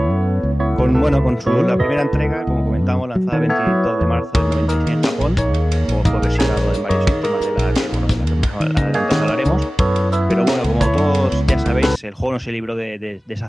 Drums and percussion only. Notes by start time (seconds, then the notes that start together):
4.35 kick, ride
4.52 ride
4.69 hi-hat pedal
4.87 ride
5.03 snare, ride
5.21 ride
5.37 kick, hi-hat pedal
5.54 ride
5.72 ride
5.89 ride
6.05 kick, hi-hat pedal
6.23 ride
6.40 snare, ride
6.57 snare, ride
6.73 hi-hat pedal
6.91 ride
7.07 kick, ride
7.24 ride
7.41 hi-hat pedal
7.59 ride
7.75 snare, ride
7.94 ride
8.09 kick, snare, hi-hat pedal
8.27 ride
8.43 kick, ride
8.61 ride
8.77 kick, hi-hat pedal
8.94 ride
9.10 snare, ride
9.28 ride
9.45 hi-hat pedal
9.62 ride
9.79 kick, ride
9.96 ride
10.12 hi-hat pedal
10.30 ride
10.47 snare, ride
10.64 ride
10.81 kick, hi-hat pedal
10.98 ride
11.15 ride
11.32 ride
11.48 kick, hi-hat pedal
11.66 ride
11.83 snare, ride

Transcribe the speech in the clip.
Con, bueno, con su, la primera entrega, como comentábamos, lanzada el 22 de marzo del 96 en Japón. El juego fue versionado en varios sistemas de la que, bueno, de la que más adelante os hablaremos. Pero bueno, como todos ya sabéis, el juego no se libró de, de- de esa